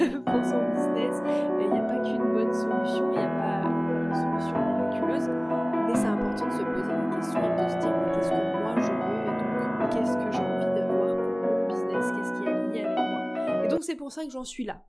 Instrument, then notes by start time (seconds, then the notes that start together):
grand piano
Already playing: B1
0.27 B0 B1 F#5
0.50 D5
0.76 F#3 D4 F#4
1.00 B4
1.25 F#3 D4 D5
1.49 F#4
1.71 D1 D2 F#5
1.95 B4
2.20 F#3 B3 F#4
2.46 B4
2.71 F#3 B3 F#5
2.93 F#4
3.16 E1 E2 E5
3.38 G5
3.64 E3 B3 E4
3.88 B4
4.11 E3 B3 G5
4.33 E4
4.55 G1 G2 E5
4.78 B4
5.02 E3 B3 E4
5.27 B4
5.50 E3 B3 E5
5.73 E4
5.94 G#1 G#2 E5
6.17 B4
6.41 E3 B3 E4
6.65 B4
6.89 E3 B3 E5
7.12 E4
7.35 A#0 A#1 E5
7.58 F#5
7.83 E3 C#4 E4
8.08 C#5
8.31 E3 C#4 F#5
8.54 E4
8.77 A0 A1 D#5
9.01 F#5
9.27 D#3 B3 D#4
9.53 B4
9.80 G1 G2 E3 B3 E5
10.07 B4
10.34 F#1 F#2 F#5
10.60 C#5
10.89 F#3 A#3 C#4 F#4
11.18 A#4
11.43 F#3 A#3 C#4 C#5
11.69 F#4
11.94 B1 B4
12.46 F#3 B3 D#4 D#5
12.84 E5
12.97 F#3 B3 D#4 F#5
13.35 E5
13.47 F#2 D#5
13.60 C#5
13.72 A#4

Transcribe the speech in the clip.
pour son business, et il n'y a pas qu'une bonne solution, il n'y a, pas, il a pas une solution miraculeuse mais c'est important de se poser la question et de se dire bah qu'est-ce que moi je veux et donc qu'est-ce que j'ai envie d'avoir pour mon business, qu'est-ce qui est aligné avec moi? Et donc c'est pour ça que j'en suis là.